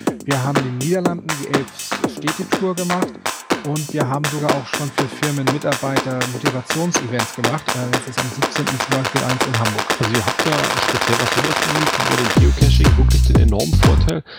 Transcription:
0.07 kick, closed hi-hat
0.20 fm bass G1, closed hi-hat
0.32 clap, open hi-hat
0.45 fm bass G1
0.56 kick, clap, closed hi-hat
0.81 fm bass G1, open hi-hat
0.94 closed hi-hat
1.05 kick, closed hi-hat
1.19 fm bass G1
1.30 clap, open hi-hat
1.43 closed hi-hat
1.55 fm bass G1, kick, clap, closed hi-hat
1.68 closed hi-hat
1.79 open hi-hat
1.92 fm bass G1, clap
2.04 kick, closed hi-hat
2.17 fm bass D2, closed hi-hat
2.28 clap, open hi-hat
2.42 fm bass G1
2.53 kick, clap, closed hi-hat
2.77 fm bass F#1, open hi-hat
2.91 clap, closed hi-hat
3.02 kick, closed hi-hat
3.15 fm bass F#1
3.27 clap, open hi-hat
3.40 closed hi-hat
3.51 fm bass F#1, kick, clap, closed hi-hat
3.65 closed hi-hat
3.76 open hi-hat
3.89 fm bass F#1
4.00 kick, closed hi-hat
4.14 fm bass C#2, closed hi-hat
4.25 clap, open hi-hat
4.38 fm bass F#1
4.50 kick, clap, closed hi-hat
4.74 fm bass B1, clap, open hi-hat
4.88 closed hi-hat
4.99 kick, clap, closed hi-hat
5.12 fm bass B1
5.23 clap, open hi-hat
5.37 closed hi-hat
5.48 fm bass B1, kick, clap, closed hi-hat
5.62 closed hi-hat
5.73 clap, open hi-hat
5.86 fm bass B1
5.97 kick, clap, closed hi-hat
6.11 fm bass A1, closed hi-hat
6.22 clap, open hi-hat
6.35 fm bass A1
6.47 kick, clap, closed hi-hat
6.71 fm bass A1, clap, open hi-hat
6.84 closed hi-hat
6.96 kick, clap, closed hi-hat
7.09 fm bass A1
7.20 clap, open hi-hat
7.34 closed hi-hat
7.45 fm bass A1, kick, clap, closed hi-hat
7.58 closed hi-hat
7.69 clap, open hi-hat
7.83 fm bass A1
7.94 kick, clap, closed hi-hat
8.07 fm bass G1, closed hi-hat
8.19 clap, open hi-hat
8.32 fm bass G1
8.43 kick, clap, closed hi-hat
8.56 clap
8.68 fm bass G1, clap, open hi-hat
8.81 clap, closed hi-hat
8.92 kick, clap, closed hi-hat
9.06 fm bass G1, clap
9.17 clap, open hi-hat
9.30 clap, closed hi-hat
9.42 fm bass G1, kick, clap, closed hi-hat
9.55 clap, closed hi-hat
9.66 clap, open hi-hat
9.79 fm bass G1, clap
9.91 kick, clap, closed hi-hat
10.04 fm bass D2, clap, closed hi-hat
10.15 clap, open hi-hat
10.29 fm bass G1, clap
10.40 kick, clap, closed hi-hat
10.47 clap
10.53 clap
10.59 clap
10.64 fm bass F#1, clap, open hi-hat
10.71 clap
10.78 clap, closed hi-hat
10.83 clap
10.89 kick, clap, closed hi-hat
10.96 clap
11.02 fm bass F#1, clap, closed hi-hat
11.08 clap
11.14 clap, open hi-hat
11.20 clap
11.27 clap, closed hi-hat
11.33 clap
11.38 fm bass F#2, kick, clap, closed hi-hat
11.45 clap
11.51 clap, closed hi-hat
11.57 clap
11.63 clap, open hi-hat
11.69 clap
11.76 fm bass F#2, clap, closed hi-hat
11.82 clap
11.87 kick, clap, closed hi-hat
11.94 clap
12.01 fm bass C#2, clap, closed hi-hat
12.06 clap
12.12 clap, open hi-hat
12.19 clap
12.25 fm bass C#2, clap
12.31 clap
12.37 kick, closed hi-hat, tambourine, crash
12.61 fm bass B1, open hi-hat, tambourine
12.74 closed hi-hat, tambourine
12.85 kick, clap, closed hi-hat, tambourine
12.99 fm bass B1
13.10 open hi-hat, tambourine
13.24 closed hi-hat, tambourine
13.35 fm bass F#1, kick, closed hi-hat, tambourine
13.48 closed hi-hat
13.60 open hi-hat, tambourine
13.73 fm bass F#1, tambourine
13.84 kick, clap, closed hi-hat, tambourine
13.97 fm bass F#1, closed hi-hat

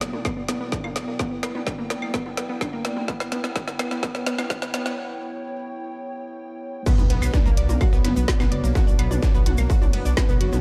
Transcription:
Already playing: synth drone B2 F#3, analog synth pad B3 E4 D5 G5
0.01 synth arpeggio sound D5, snare, closed hi-hat
0.13 synth arpeggio sound A#3, mid tom
0.25 synth arpeggio sound B3, kick, snare, claves
0.37 synth arpeggio sound B3
0.48 synth arpeggio sound B3, snare, closed hi-hat, mid tom
0.61 synth arpeggio sound B3
0.72 synth arpeggio sound D4, kick, snare
0.84 synth arpeggio sound A#3, mid tom, claves
0.96 synth arpeggio sound D5, snare, closed hi-hat
1.08 synth arpeggio sound A#3
1.19 synth arpeggio sound B3, kick, snare, mid tom
1.31 synth arpeggio sound B3
1.43 synth arpeggio sound B3, snare, closed hi-hat, claves
1.55 synth arpeggio sound B3, mid tom
1.67 synth arpeggio sound D4, kick, snare
1.79 synth arpeggio sound A#3
1.90 synth arpeggio sound D5, snare, closed hi-hat, mid tom
2.02 synth arpeggio sound A#3, claves
2.14 synth arpeggio sound B3, kick, snare
2.26 synth arpeggio sound B3, mid tom
2.37 synth arpeggio sound B3, snare, closed hi-hat
2.49 synth arpeggio sound B3
2.61 synth arpeggio sound D4, kick, snare, mid tom, claves
2.73 synth arpeggio sound A#3
2.85 synth arpeggio sound D5, snare, closed hi-hat
2.97 synth arpeggio sound A#3, mid tom
3.08 synth arpeggio sound B3, analog synth pad C#5, kick, snare
3.20 synth arpeggio sound B3, snare, claves
3.32 synth arpeggio sound B3, snare, closed hi-hat, mid tom
3.44 synth arpeggio sound B3, snare
3.56 synth arpeggio sound B3, kick, snare
3.68 synth arpeggio sound B3, snare, mid tom
3.79 synth arpeggio sound B3, snare, closed hi-hat, claves
3.91 synth arpeggio sound B3, snare
4.03 synth arpeggio sound B3, kick, snare, mid tom
4.15 synth arpeggio sound B3, snare
4.26 synth arpeggio sound B3, snare, closed hi-hat
4.38 synth arpeggio sound B3, snare, mid tom, claves
4.50 synth arpeggio sound B3, kick, snare
4.62 synth arpeggio sound B3, snare
4.74 synth arpeggio sound B3, snare, closed hi-hat, mid tom
4.86 synth arpeggio sound B3, snare
6.86 synth drone B2 F#3, synth arpeggio sound B3 B4, analog synth pad B3 D4 F#4 C#5, kick, ride, crash, impact, shaker
6.98 detuned saw bass B1, synth arpeggio sound B3 B4, mid tom, shaker
7.10 detuned saw bass B1, synth arpeggio sound B3 B4, snare, closed hi-hat, ride
7.22 detuned saw bass B1, synth arpeggio sound B3 B4, snare, claves, shaker
7.34 synth arpeggio sound D4 D5, kick, snare, mid tom, ride, shaker
7.46 detuned saw bass B1, synth arpeggio sound A#3 A#4, ride, shaker
7.57 detuned saw bass B1, synth arpeggio sound D5 D6, closed hi-hat, ride
7.69 detuned saw bass B1, synth arpeggio sound A#3 A#4, mid tom, shaker
7.81 synth arpeggio sound F#4 F#5, kick, ride, claves, shaker
7.93 detuned saw bass B1, synth arpeggio sound B3 B4, snare, shaker
8.04 detuned saw bass F#1, synth arpeggio sound B3 B4, snare, closed hi-hat, mid tom, ride
8.16 detuned saw bass B1, synth arpeggio sound B3 B4, shaker
8.28 synth arpeggio sound D4 D5, kick, snare, ride, shaker
8.40 detuned saw bass B1, synth arpeggio sound B3 B4, snare, mid tom, ride, claves, shaker
8.52 detuned saw bass F#1, synth arpeggio sound D5 D6, closed hi-hat
8.64 detuned saw bass B1, synth arpeggio sound A#3 A#4, ride, shaker
8.75 synth arpeggio sound F#4 F#5, kick, snare, mid tom, ride, shaker
8.87 detuned saw bass B1, synth arpeggio sound D4 D5, shaker
8.99 detuned saw bass B1, synth arpeggio sound B3 B4, closed hi-hat, ride, claves
9.11 detuned saw bass B1, synth arpeggio sound D4 D5, mid tom, shaker
9.23 synth arpeggio sound D4 D5, kick, snare, ride, shaker
9.34 detuned saw bass B1, synth arpeggio sound B3 B4, shaker
9.46 detuned saw bass B1, synth arpeggio sound F#4 F#5, closed hi-hat, mid tom, ride
9.58 detuned saw bass B1, synth arpeggio sound A#3 A#4, snare, claves, shaker
9.70 synth arpeggio sound F#4 F#5, kick, ride, shaker
9.82 detuned saw bass B1, synth arpeggio sound D4 D5, mid tom, shaker
9.93 detuned saw bass F#1, synth arpeggio sound B3 B4, closed hi-hat, open hi-hat
10.05 detuned saw bass B1, synth arpeggio sound D4 D5, ride, shaker
10.17 synth arpeggio sound B3 B4, kick, snare, mid tom, ride, claves, shaker
10.29 detuned saw bass B1, synth arpeggio sound B3 B4, shaker
10.41 detuned saw bass F#1, synth arpeggio sound F#4 F#5, closed hi-hat, ride
10.53 detuned saw bass B1, synth arpeggio sound B3 B4, snare, mid tom, shaker

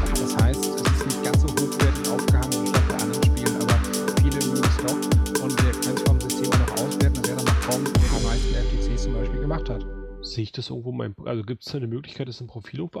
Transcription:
Already playing: wobble bass E1, analog synth pad G3 B3 E4 A4, ambient pad D4 G4 B4
0.06 closed hi-hat, shaker
0.15 open hi-hat, shaker
0.30 closed hi-hat, shaker
0.39 analog synth pad D4, kick, closed hi-hat, shaker
0.54 closed hi-hat, shaker
0.63 open hi-hat, shaker
0.78 shaker
0.86 kick, clap, closed hi-hat, shaker
1.01 cross-stick, closed hi-hat, shaker
1.10 open hi-hat, shaker
1.18 ambient pad B4
1.24 closed hi-hat, shaker
1.34 kick, closed hi-hat, shaker
1.48 closed hi-hat, shaker
1.57 cross-stick, open hi-hat, shaker
1.72 closed hi-hat, shaker
1.81 kick, clap, closed hi-hat, shaker
1.95 closed hi-hat, shaker
2.05 open hi-hat, shaker
2.19 cross-stick, closed hi-hat, shaker
2.28 kick, closed hi-hat, shaker
2.43 closed hi-hat, shaker
2.52 open hi-hat, shaker
2.66 closed hi-hat, shaker
2.75 kick, clap, closed hi-hat, shaker
2.90 cross-stick, closed hi-hat, shaker
2.99 open hi-hat, shaker
3.13 closed hi-hat, shaker
3.23 kick, closed hi-hat, shaker
3.37 closed hi-hat, shaker
3.46 cross-stick, open hi-hat, shaker
3.61 closed hi-hat, shaker
3.70 kick, clap, closed hi-hat, shaker
3.84 closed hi-hat, shaker
3.94 open hi-hat, shaker
4.08 cross-stick, closed hi-hat, shaker
4.17 kick, closed hi-hat, shaker
4.32 closed hi-hat, shaker
4.41 open hi-hat, shaker
4.56 shaker
4.64 kick, clap, closed hi-hat, shaker
4.79 cross-stick, closed hi-hat, shaker
4.88 open hi-hat, shaker
5.02 closed hi-hat, shaker
5.12 kick, closed hi-hat, shaker
5.26 closed hi-hat, shaker
5.35 cross-stick, open hi-hat, shaker
5.50 closed hi-hat, shaker
5.59 kick, clap, closed hi-hat, shaker
5.73 closed hi-hat, shaker
5.82 open hi-hat, shaker
5.97 cross-stick, closed hi-hat, shaker
6.06 kick, closed hi-hat, shaker
6.21 closed hi-hat, shaker
6.30 open hi-hat, shaker
6.44 closed hi-hat, shaker
6.53 kick, clap, closed hi-hat, shaker
6.68 cross-stick, closed hi-hat, shaker
6.77 open hi-hat, shaker
6.91 closed hi-hat, shaker
7.01 kick, closed hi-hat, shaker
7.15 closed hi-hat, shaker
7.24 cross-stick, open hi-hat, shaker
7.39 closed hi-hat, shaker
7.48 kick, clap, closed hi-hat, shaker
7.62 clap, closed hi-hat, shaker
7.71 open hi-hat, shaker
7.86 cross-stick, closed hi-hat, shaker
7.95 wobble bass E1, ambient pad D4, kick, crash, impact
8.04 ambient pad G4
8.11 ambient pad B4

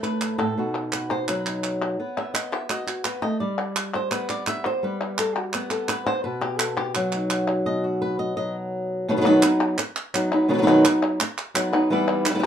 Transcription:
Already playing: nylon-string guitar A2 A3
0.03 nylon-string guitar B4, clap
0.21 clap
0.38 nylon-string guitar A2 A4
0.58 nylon-string guitar B2 D#4 F#4
0.92 nylon-string guitar B4, clap
1.11 nylon-string guitar C5
1.28 nylon-string guitar F#3 B4, clap
1.46 nylon-string guitar D#4, clap
1.64 clap
2.00 nylon-string guitar B3 B4
2.17 nylon-string guitar E5
2.34 nylon-string guitar D#5, clap
2.52 nylon-string guitar E5
2.70 nylon-string guitar F#4 D#5, clap
2.87 nylon-string guitar F#4, clap
3.05 nylon-string guitar B3 B4, clap
3.22 nylon-string guitar A3 D#5
3.40 nylon-string guitar G3 D5
3.76 clap
3.95 nylon-string guitar C5
4.11 nylon-string guitar B3 B4, clap
4.29 nylon-string guitar D5, clap
4.47 nylon-string guitar E5, clap
4.66 nylon-string guitar C5
4.83 nylon-string guitar G3 B4
5.18 nylon-string guitar A4, clap
5.36 nylon-string guitar F#4
5.53 nylon-string guitar B3 G4, clap
5.70 nylon-string guitar A4, clap
5.89 nylon-string guitar B4, clap
6.06 nylon-string guitar C5
6.24 nylon-string guitar B2 B4
6.41 nylon-string guitar G4
6.59 nylon-string guitar A4, clap
6.77 nylon-string guitar G4
6.95 nylon-string guitar F#3 F#4, clap
7.12 nylon-string guitar D#4, clap
7.30 clap
7.66 nylon-string guitar B2 D#5
7.84 nylon-string guitar F#4
8.02 nylon-string guitar B4
8.19 nylon-string guitar D#5
8.37 nylon-string guitar F#3 D#5
9.08 nylon-string guitar B2 D#3 F#3 B3 D#4 B4
9.17 nylon-string guitar D#3 F#3 B3 D#4 B4
9.21 nylon-string guitar D#3 F#3 B3 D#4 B4
9.25 nylon-string guitar B2 D#3 F#3 B3 D#4 B4
9.43 nylon-string guitar F#3 B3 D#4 B4, clap
9.78 muted nylon-string guitar stroke, clap
9.96 clap
10.14 nylon-string guitar F#3 B3 D#4 B4, clap
10.32 nylon-string guitar F#3 B3 D#4 B4
10.49 nylon-string guitar B2 D#3 F#3 B3 D#4 B4
10.53 nylon-string guitar D#3 F#3 B3 D#4 B4
10.58 nylon-string guitar D#3 F#3 B3 D#4 B4
10.62 nylon-string guitar D#3 F#3 B3 D#4 B4
10.67 nylon-string guitar B2 D#3 F#3 B3 D#4 B4
10.85 nylon-string guitar B3 D#4 B4, clap
11.20 muted nylon-string guitar stroke, clap
11.38 clap
11.54 nylon-string guitar F#3 B3 D#4 B4, clap
11.73 nylon-string guitar F#3 B3 D#4 B4
11.90 nylon-string guitar E3 G3 B3 E4 B4
12.25 nylon-string guitar B3 E4 B4, clap
12.30 nylon-string guitar G3 E4 B4
12.35 nylon-string guitar G3 B3 E4 B4
12.39 nylon-string guitar G3 B3 E4 B4

